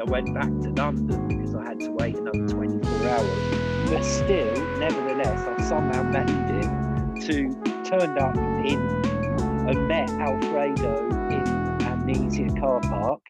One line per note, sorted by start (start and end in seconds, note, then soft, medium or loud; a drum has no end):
0.05 1.08 G3 medium
0.05 1.06 A3 medium
0.05 1.07 D4 medium
0.05 1.07 F#4 medium
0.05 0.39 F#4 medium
0.05 1.08 B4 medium
0.05 kick loud
0.05 cabasa soft
0.26 0.37 G1 medium
0.26 cabasa soft
0.26 claves medium
0.42 1.12 D2 medium
0.42 cabasa medium
0.61 high conga medium
0.61 cabasa soft
0.77 snare medium
0.77 cabasa soft
0.77 claves medium
0.96 cabasa soft
1.09 1.55 G#1 loud
1.09 2.45 A#3 medium
1.09 2.45 D#4 medium
1.09 1.44 F#4 medium
1.09 2.46 F#4 medium
1.09 2.46 G#4 medium
1.09 2.47 C5 medium
1.09 kick medium
1.09 low conga medium
1.09 cabasa medium
1.30 kick medium
1.30 cabasa soft
1.30 claves medium
1.46 cabasa soft
1.65 cabasa soft
1.80 2.13 D#4 medium
1.80 cabasa medium
1.80 claves medium
1.99 2.09 G#1 medium
1.99 snare medium
1.99 high conga medium
1.99 cabasa soft
2.14 2.34 G#4 medium
2.14 cabasa soft
2.34 2.76 G#2 loud
2.34 low conga medium
2.34 cabasa soft
2.34 claves medium
2.48 2.79 A#3 medium
2.48 2.79 D#4 medium
2.48 2.80 F#4 medium
2.48 2.81 G#4 medium
2.48 2.80 G#4 medium
2.48 2.80 D#5 medium
2.48 kick medium
2.48 cabasa medium
2.69 cabasa soft
2.81 3.08 F#1 medium
2.81 3.82 B3 medium
2.81 3.83 C#4 medium
2.81 3.14 E4 medium
2.81 3.83 E4 medium
2.81 3.83 G#4 medium
2.81 3.22 G#4 loud
2.81 3.84 B4 medium
2.81 kick loud
2.81 crash loud
2.81 downlifter medium
2.81 cabasa soft
3.03 cabasa soft
3.03 claves medium
3.17 3.86 E1 medium
3.17 3.90 B4 loud
3.17 open hi-hat medium
3.17 cabasa medium
3.38 cabasa soft
3.52 snare loud
3.52 cabasa soft
3.52 claves medium
3.72 cabasa soft
3.85 4.40 C#2 loud
3.85 5.54 B3 medium
3.85 5.55 C#4 medium
3.85 4.19 E4 medium
3.85 5.55 E4 medium
3.85 5.56 G#4 medium
3.85 4.59 C#5 loud
3.85 5.56 C#5 loud
3.85 kick medium
3.85 open hi-hat medium
3.85 cabasa medium
4.06 cabasa soft
4.06 claves medium
4.21 kick loud
4.21 cabasa soft
4.40 4.75 E1 medium
4.40 cabasa soft
4.56 4.94 B4 loud
4.56 open hi-hat loud
4.56 cabasa medium
4.56 claves medium
4.75 4.85 F#1 loud
4.75 cabasa soft
4.90 5.21 E4 medium
4.90 5.28 G#4 loud
4.90 snare loud
4.90 cabasa soft
5.09 cabasa soft
5.09 claves medium
5.24 5.38 F#1 medium
5.24 7.41 F#4 loud
5.24 kick loud
5.24 open hi-hat medium
5.24 cabasa medium
5.44 cabasa soft
5.57 6.58 A3 medium
5.57 6.58 C#4 medium
5.57 5.90 E4 medium
5.57 6.59 E4 medium
5.57 6.59 F#4 medium
5.57 6.60 G#4 medium
5.57 kick loud
5.57 cabasa soft
5.57 claves medium
5.78 5.89 F#1 medium
5.78 cabasa soft
5.93 6.62 E1 medium
5.93 snare soft
5.93 open hi-hat medium
5.93 cabasa medium
6.13 cabasa soft
6.13 claves medium
6.28 snare loud
6.28 cabasa soft
6.48 cabasa soft
6.61 7.06 C#2 loud
6.61 7.98 A3 medium
6.61 7.98 C#4 medium
6.61 6.95 E4 medium
6.61 7.99 E4 medium
6.61 7.99 F#4 medium
6.61 8.00 G#4 medium
6.61 kick medium
6.61 open hi-hat medium
6.61 cabasa medium
6.61 claves medium
6.82 cabasa soft
6.97 kick loud
6.97 cabasa soft
7.16 cabasa soft
7.16 claves medium
7.31 kick medium
7.31 open hi-hat medium
7.31 cabasa medium
7.51 cabasa soft
7.61 7.69 G#4 medium
7.66 7.97 E4 medium
7.66 8.36 F#4 loud
7.66 snare loud
7.66 cabasa soft
7.66 claves medium
7.85 cabasa soft
8.00 open hi-hat medium
8.00 cabasa medium
8.19 8.30 F#1 medium
8.19 cabasa soft
8.19 claves medium
8.33 8.60 F#1 medium
8.33 9.34 A3 medium
8.33 9.34 C#4 medium
8.33 9.35 D4 medium
8.33 9.35 E4 medium
8.33 8.66 F#4 medium
8.33 9.36 F#4 loud
8.33 8.73 A4 loud
8.33 kick loud
8.33 cabasa medium
8.54 cabasa soft
8.69 9.38 E1 medium
8.69 9.06 B4 loud
8.69 open hi-hat medium
8.69 cabasa medium
8.69 claves medium
8.89 cabasa soft
9.04 9.41 C#5 loud
9.04 snare loud
9.04 cabasa soft
9.23 cabasa soft
9.23 claves medium
9.37 9.92 C#2 loud
9.37 11.06 A3 loud
9.37 11.07 C#4 medium
9.37 11.07 D4 medium
9.37 11.08 E4 medium
9.37 9.71 F#4 medium
9.37 11.08 F#4 loud
9.37 9.73 A4 medium
9.37 kick medium
9.37 open hi-hat medium
9.37 cabasa medium
9.58 cabasa soft
9.73 10.10 B4 loud
9.73 kick loud
9.73 cabasa soft
9.73 claves medium
9.92 10.26 E1 medium
9.92 cabasa soft
10.08 10.77 A4 loud
10.08 open hi-hat medium
10.08 cabasa medium
10.26 10.37 F#1 loud
10.26 cabasa soft
10.26 claves medium
10.42 10.73 F#4 medium
10.42 snare loud
10.42 cabasa soft
10.62 cabasa soft
10.76 10.89 F#1 medium
10.76 11.14 G#4 loud
10.76 kick loud
10.76 open hi-hat medium
10.76 cabasa medium
10.76 claves medium
10.96 cabasa soft
11.09 12.10 G#3 medium
11.09 12.10 B3 medium
11.09 12.11 D4 medium
11.09 11.42 E4 medium
11.09 12.11 E4 medium
11.09 12.23 F#4 loud
11.09 12.12 F#4 medium
11.09 kick loud
11.09 cabasa soft
11.30 11.40 F#1 medium
11.30 cabasa soft
11.30 claves medium
11.45 12.14 E1 medium
11.45 snare soft
11.45 open hi-hat medium
11.45 cabasa medium
11.65 cabasa soft
11.80 snare loud
11.80 cabasa soft
11.80 claves medium
11.99 cabasa soft
12.12 12.58 C#2 loud
12.12 13.09 G#3 medium
12.12 13.09 B3 medium
12.12 13.09 D4 medium
12.12 12.47 E4 medium
12.12 13.09 E4 medium
12.12 13.09 F#4 medium
12.12 kick medium
12.12 open hi-hat medium
12.12 cabasa medium
12.33 cabasa soft
12.33 claves medium
12.49 13.09 E4 medium
12.49 kick loud
12.49 cabasa soft
12.68 cabasa soft
12.83 13.03 C#2 medium
12.83 kick medium
12.83 open hi-hat medium
12.83 cabasa medium
12.83 claves medium
13.03 13.09 F#1 medium
13.03 cabasa soft